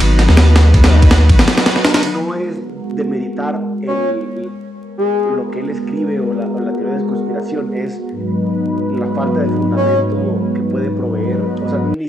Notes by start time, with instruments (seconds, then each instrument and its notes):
Already playing: analog synth pad F#3 B3 D#4 B4
0.00 sub bass G#1, ride
0.19 snare, ride
0.29 sub bass D#2, snare
0.37 snare, ride
0.56 snare, ride
0.74 analog synth pad F#3 B3 D#4 B4, kick, ride
0.84 snare, ride
1.02 kick, ride
1.11 snare, ride
1.29 sub bass G#1, analog synth pad F#3 B3 D#4 B4, kick, ride
1.39 snare, ride
1.48 snare, ride
1.58 snare, ride
1.66 snare, ride
1.76 snare
1.85 snare, ride
1.94 snare, ride
2.03 ride
2.21 analog synth pad G#3 B3 F#4 A#4
3.87 soft synth lead C#5
4.98 soft synth lead G#4
5.16 analog synth pad G#3 B3 F#4 A#4
8.10 analog synth pad G#2 F#3 B3 D#4 B4
9.76 soft synth lead C#5
11.05 analog synth pad G#2 F#3 B3 D#4 B4